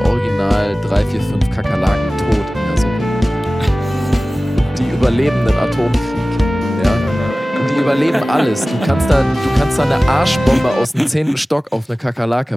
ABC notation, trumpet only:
X:1
M:4/4
L:1/8
Q:1/4=133
K:C
V:1 name="Trumpet"
B6 z d | d A2 c B A A2 | G3 z4 d | d A _B2 B2 d c- |
c6 z E | G G2 B c3 d |]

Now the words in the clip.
original drei, vier, fünf Kakerlaken tot in der Suppe. Und die überleben den Atomkrieg. Ja. Und die überleben alles. Du kannst da, du kannst da eine Arschbombe aus dem zehnten Stock auf eine Kakerlake